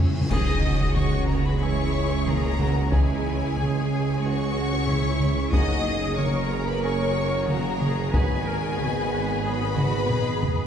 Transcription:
0.00 0.29 C#4 medium
0.00 0.30 E4 medium
0.00 0.27 G#4 loud
0.00 0.28 C#5 medium
0.00 reverse cymbal medium
0.07 0.12 C#3 medium
0.13 0.20 C#3 loud
0.21 0.28 C#3 loud
0.29 5.48 C#2 medium
0.29 5.48 E3 medium
0.29 0.53 E3 medium
0.29 0.52 G#3 medium
0.29 5.48 G#3 medium
0.29 5.48 C#4 medium
0.29 0.92 D#4 medium
0.29 5.48 G#4 medium
0.29 0.61 G#4 medium
0.29 0.54 G#4 medium
0.29 5.48 C#5 medium
0.29 0.92 D#5 medium
0.29 0.91 D#6 loud
0.29 concert bass drum medium
0.29 taiko loud
0.29 crash medium
0.29 impact medium
0.64 1.59 F#4 medium
0.95 1.28 C#4 medium
0.95 1.28 C#5 medium
0.95 1.27 C#6 medium
0.95 taiko mid medium
1.27 1.45 A#3 medium
1.27 1.45 A#4 medium
1.27 1.44 A#5 medium
1.45 1.61 B3 medium
1.45 1.61 B4 medium
1.45 1.62 B5 medium
1.59 1.83 E3 medium
1.59 1.83 G#3 medium
1.59 2.26 C#4 medium
1.59 2.25 E4 medium
1.59 1.84 G#4 medium
1.59 2.26 C#5 medium
1.59 2.27 C#6 medium
2.26 2.90 A#3 medium
2.26 2.59 G#4 medium
2.26 2.92 A#4 medium
2.26 2.92 A#5 loud
2.26 taiko mid medium
2.58 2.91 F#4 medium
2.58 taiko mid medium
2.89 3.12 E3 medium
2.89 3.12 G#3 medium
2.89 3.55 E4 medium
2.89 3.14 G#4 medium
2.89 4.20 G#4 medium
2.89 4.22 G#5 medium
2.89 taiko loud
2.93 4.23 G#3 medium
3.55 4.21 G#4 medium
3.55 taiko mid medium
4.21 4.45 E3 medium
4.21 4.45 G#3 medium
4.21 5.53 C#4 loud
4.21 4.86 F#4 medium
4.21 4.45 G#4 medium
4.21 5.52 C#5 medium
4.21 5.52 C#6 loud
4.87 5.52 E4 medium
4.87 taiko mid medium
5.20 taiko mid soft
5.51 8.09 F#1 medium
5.51 8.15 F#1 medium
5.51 5.75 F#3 medium
5.51 8.13 A#3 medium
5.51 8.09 A#3 medium
5.51 5.75 A#3 medium
5.51 6.16 D#4 loud
5.51 10.66 F#4 medium
5.51 5.85 F#4 medium
5.51 10.66 G#4 medium
5.51 5.75 G#4 medium
5.51 10.66 G#4 medium
5.51 8.09 C#5 medium
5.51 6.16 D#5 loud
5.51 6.16 D#6 loud
5.51 taiko loud
5.85 6.18 G#4 medium
6.17 6.50 C#4 medium
6.17 7.48 A#4 medium
6.17 6.50 C#5 medium
6.17 6.50 C#6 medium
6.17 taiko mid medium
6.51 6.67 A#3 medium
6.51 6.67 A#4 medium
6.51 6.67 A#5 medium
6.67 6.83 B3 medium
6.67 6.83 B4 medium
6.67 6.83 B5 medium
6.82 7.05 F#3 medium
6.82 7.05 A#3 medium
6.82 7.49 C#4 medium
6.82 7.06 G#4 medium
6.82 7.49 C#5 medium
6.82 7.47 C#6 medium
7.47 7.98 A#3 medium
7.47 7.81 F#4 medium
7.47 8.13 A#4 medium
7.47 8.12 A#5 medium
7.47 taiko mid medium
7.80 8.12 G#4 medium
7.80 taiko mid soft
8.11 10.57 G#1 medium
8.11 10.66 G#1 medium
8.11 8.36 F#3 medium
8.11 9.42 G#3 loud
8.11 10.66 B3 medium
8.11 8.36 B3 medium
8.11 10.66 B3 medium
8.11 8.37 G#4 medium
8.11 9.42 G#4 medium
8.11 8.45 B4 medium
8.11 10.66 D#5 medium
8.11 9.43 G#5 loud
8.11 taiko medium
8.46 8.78 A#4 medium
8.79 9.44 B4 medium
8.79 taiko mid medium
9.43 9.66 F#3 medium
9.43 9.67 B3 medium
9.43 10.66 B3 loud
9.43 9.75 G#4 medium
9.43 9.66 G#4 medium
9.43 10.66 B4 loud
9.43 10.66 B5 loud
9.76 10.08 F#4 medium
9.76 taiko mid medium
10.09 10.66 G#4 medium
10.09 taiko low-mid medium
10.43 taiko low medium

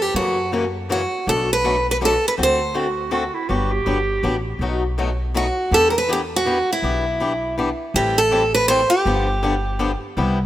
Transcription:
0.02 0.16 G4 medium
0.14 1.04 F#2 medium
0.14 0.36 C#3 medium
0.14 0.37 E3 medium
0.14 0.37 A#3 medium
0.14 0.37 C#4 medium
0.14 0.50 F#4 medium
0.14 0.37 F#4 medium
0.52 0.63 C#3 medium
0.52 0.64 E3 medium
0.52 0.64 A#3 medium
0.52 0.64 C#4 medium
0.52 0.64 F#4 medium
0.89 1.00 C#3 medium
0.89 1.01 E3 medium
0.89 1.01 A#3 medium
0.89 1.01 C#4 medium
0.89 1.01 F#4 medium
0.89 1.29 F#4 medium
1.27 2.16 B1 medium
1.27 1.48 B2 medium
1.27 1.48 F#3 medium
1.27 1.48 A3 medium
1.27 1.48 D4 medium
1.27 1.48 F#4 medium
1.27 1.51 A4 medium
1.53 1.86 B4 medium
1.64 1.75 B2 medium
1.64 1.75 F#3 medium
1.64 1.75 A3 medium
1.64 1.75 D4 medium
1.64 1.76 F#4 medium
1.91 1.96 B4 medium
2.01 2.12 B2 medium
2.01 2.12 F#3 medium
2.01 2.12 A3 medium
2.01 2.13 D4 medium
2.01 2.13 F#4 medium
2.05 2.26 A4 medium
2.28 2.33 B4 medium
2.37 3.27 D2 medium
2.37 2.58 D3 medium
2.37 2.59 A3 medium
2.37 2.59 C4 medium
2.37 2.59 F#4 medium
2.37 2.59 A4 medium
2.43 2.75 C5 medium
2.74 2.86 D3 medium
2.74 2.86 A3 medium
2.74 2.86 C4 medium
2.74 2.86 F#4 medium
2.74 3.10 F#4 medium
2.74 2.86 A4 medium
3.11 3.23 D3 medium
3.11 3.23 A3 medium
3.11 3.23 C4 medium
3.11 3.23 F#4 medium
3.11 3.35 F#4 medium
3.11 3.23 A4 medium
3.34 3.50 E4 medium
3.48 3.79 G1 medium
3.48 3.70 D3 medium
3.48 3.70 F#3 medium
3.48 3.70 B3 medium
3.48 3.70 D4 medium
3.48 3.73 F#4 medium
3.48 3.71 G4 medium
3.72 4.46 G4 medium
3.86 4.18 G1 medium
3.86 3.97 D3 medium
3.86 3.97 F#3 medium
3.86 3.97 B3 medium
3.86 3.98 D4 medium
3.86 3.98 G4 medium
4.23 4.55 A1 medium
4.23 4.34 D3 medium
4.23 4.35 F#3 medium
4.23 4.35 B3 medium
4.23 4.35 D4 medium
4.23 4.35 G4 medium
4.59 5.49 B1 medium
4.59 4.82 B2 medium
4.59 4.82 F#3 medium
4.59 4.82 A3 medium
4.59 4.82 D#4 medium
4.59 4.82 F#4 medium
4.98 5.09 B2 medium
4.98 5.09 F#3 medium
4.98 5.09 A3 medium
4.98 5.09 D#4 medium
4.98 5.10 F#4 medium
5.34 5.46 B2 medium
5.34 5.46 F#3 medium
5.34 5.46 A3 medium
5.34 5.46 D#4 medium
5.34 5.46 F#4 medium
5.34 5.74 F#4 medium
5.71 6.61 E2 medium
5.71 5.93 E3 medium
5.71 5.93 B3 medium
5.71 5.93 D4 medium
5.71 5.93 G4 medium
5.71 5.90 A4 medium
5.90 5.95 A#4 medium
5.98 6.10 B4 medium
6.08 6.20 E3 medium
6.08 6.20 B3 medium
6.08 6.20 D4 medium
6.08 6.20 G4 medium
6.13 6.18 G4 medium
6.36 6.72 F#4 medium
6.45 6.57 E3 medium
6.45 6.57 B3 medium
6.45 6.57 D4 medium
6.45 6.58 G4 medium
6.73 7.55 E4 medium
6.82 7.72 B1 medium
6.82 7.04 E3 medium
6.82 7.04 B3 medium
6.82 7.04 D4 medium
6.82 7.04 G4 medium
7.20 7.31 E3 medium
7.20 7.31 B3 medium
7.20 7.32 D4 medium
7.20 7.32 G4 medium
7.58 7.68 E3 medium
7.58 7.69 B3 medium
7.58 7.69 D4 medium
7.58 7.69 G4 medium
7.94 8.83 A1 medium
7.94 8.16 E3 medium
7.94 8.16 G3 medium
7.94 8.16 C4 medium
7.94 8.16 E4 medium
7.94 8.18 G4 medium
7.94 8.16 A4 medium
8.18 8.52 A4 medium
8.31 8.42 E3 medium
8.31 8.43 G3 medium
8.31 8.43 C4 medium
8.31 8.43 E4 medium
8.31 8.43 A4 medium
8.54 8.68 B4 medium
8.68 8.80 E3 medium
8.68 8.80 G3 medium
8.68 8.80 C4 medium
8.68 8.80 E4 loud
8.68 8.81 A4 medium
8.68 8.89 C5 medium
8.90 9.97 G4 medium
9.05 9.94 G1 medium
9.05 9.26 D3 medium
9.05 9.26 F3 medium
9.05 9.27 B3 medium
9.05 9.27 D4 medium
9.05 9.27 G4 medium
9.43 9.54 D3 medium
9.43 9.54 F3 medium
9.43 9.54 B3 medium
9.43 9.54 D4 medium
9.43 9.54 G4 medium
9.79 9.90 D3 medium
9.79 9.90 F3 medium
9.79 9.90 B3 medium
9.79 9.91 D4 medium
9.79 9.91 G4 medium
10.17 10.45 C2 medium
10.17 10.37 C3 medium
10.17 10.38 G3 medium
10.17 10.38 B3 medium
10.17 10.38 E4 medium
10.17 10.38 G4 medium

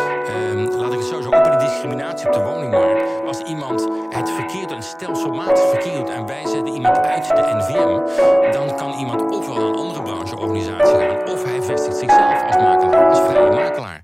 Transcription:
0.00 2.68 D2 soft
0.00 1.34 B4 medium
0.34 1.16 F#3 soft
0.85 1.32 B3 soft
1.32 1.80 B3 soft
1.32 2.28 E5 medium
1.84 2.57 D3 soft
2.25 2.71 B3 soft
2.25 2.73 D5 soft
2.73 4.11 E2 soft
2.73 4.13 C#5 medium
3.23 3.97 E3 soft
3.69 4.11 A3 soft
3.69 4.11 E4 soft
4.15 5.49 E2 soft
4.61 5.35 E3 soft
5.08 5.50 G#3 soft
5.08 5.50 E4 soft
5.47 6.81 A1 soft
5.47 6.87 C#5 medium
5.98 6.70 E3 soft
6.44 6.85 A3 soft
6.44 6.85 E4 soft
6.85 8.18 G#1 soft
6.85 7.31 F#5 medium
7.30 8.04 D3 soft
7.30 7.76 E5 medium
7.74 8.18 B3 soft
7.74 8.21 D5 medium
7.79 8.19 E4 soft
8.18 10.79 A1 soft
8.18 10.81 C#5 medium
8.67 9.39 C#3 soft
9.12 9.52 A3 soft
9.12 9.53 E4 soft
9.56 9.95 A3 soft
9.56 9.95 E4 soft
9.99 10.67 E2 soft
10.42 10.79 A3 soft
10.42 10.80 E4 soft
10.79 12.08 B1 soft
10.79 12.10 D5 medium
11.25 11.94 F#3 soft
11.69 12.08 A3 soft
11.69 12.08 D4 soft
12.09 13.34 A#1 soft
12.09 12.53 G#5 medium
12.52 13.21 F#3 soft
12.52 12.94 F#5 medium
12.93 13.36 E5 medium
12.97 13.34 C#4 soft
12.97 13.34 E4 soft
13.35 13.79 B1 medium
13.35 13.79 D5 medium

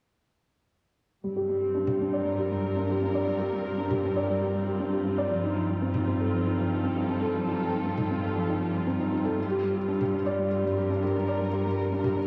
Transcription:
1.24 5.28 G2 medium
1.24 12.27 G3 medium
1.24 1.31 G3 medium
1.29 12.27 C4 medium
1.36 1.49 G4 medium
1.49 1.61 G3 medium
1.62 1.74 G4 medium
1.75 1.87 D4 medium
1.80 12.27 F4 medium
1.87 2.00 G4 medium
1.87 mid tom medium
2.00 2.07 D4 medium
2.12 5.31 A#4 medium
2.12 2.25 D5 medium
2.25 2.33 G3 medium
2.38 2.50 G4 medium
2.51 2.63 G3 medium
2.64 2.76 G4 medium
2.77 2.89 D4 medium
2.89 3.01 G4 medium
3.02 3.09 D4 medium
3.14 3.27 D5 medium
3.27 3.35 G3 medium
3.40 3.52 G4 medium
3.53 3.65 G3 medium
3.65 3.77 G4 medium
3.78 3.90 D4 medium
3.91 4.03 G4 medium
3.91 mid tom medium
4.03 4.11 D4 medium
4.16 4.28 D5 medium
4.29 4.36 G3 medium
4.41 4.54 G4 medium
4.54 4.66 G3 medium
4.67 4.79 G4 medium
4.80 4.92 D4 medium
4.93 5.05 G4 medium
5.05 5.12 D4 medium
5.18 5.30 D5 medium
5.31 9.35 G2 medium
5.31 5.38 F3 medium
5.44 5.56 D#4 medium
5.57 5.68 F3 medium
5.69 5.81 D#4 medium
5.82 5.94 C4 medium
5.94 6.07 D#4 medium
5.94 mid tom medium
6.08 6.15 C4 medium
6.20 6.32 A4 medium
6.33 6.40 F3 medium
6.46 6.57 D#4 medium
6.56 6.70 F3 medium
6.56 9.38 A4 medium
6.71 6.83 D#4 medium
6.84 6.96 C4 medium
6.96 7.08 D#4 medium
7.09 7.16 C4 medium
7.22 7.34 A4 medium
7.34 7.41 F3 medium
7.47 7.59 D#4 medium
7.60 7.72 F3 medium
7.73 7.85 D#4 medium
7.85 7.97 C4 medium
7.98 8.10 D#4 medium
7.98 mid tom medium
8.11 8.18 C4 medium
8.23 8.35 A4 medium
8.36 8.43 F3 medium
8.49 8.61 D#4 medium
8.62 8.73 F3 medium
8.74 8.86 D#4 medium
8.87 8.99 C4 medium
9.00 9.12 D#4 medium
9.12 9.19 C4 medium
9.25 9.37 A4 medium
9.37 12.27 G2 medium
9.37 9.45 G3 medium
9.50 9.62 G4 medium
9.63 9.75 G3 medium
9.76 9.88 G4 medium
9.88 10.00 D4 medium
10.01 10.13 G4 medium
10.01 mid tom soft
10.14 10.21 D4 medium
10.26 10.38 D5 medium
10.39 10.46 G3 medium
10.52 10.64 G4 medium
10.63 10.77 G3 medium
10.63 12.27 A#4 medium
10.77 10.89 G4 medium
10.90 11.02 D4 medium
11.03 11.15 G4 medium
11.16 11.23 D4 medium
11.28 11.40 D5 medium
11.41 11.48 G3 medium
11.53 11.66 G4 medium
11.66 11.78 G3 medium
11.79 11.91 G4 medium
11.92 12.04 D4 medium
12.04 12.16 G4 medium
12.04 mid tom medium
12.17 12.24 D4 medium

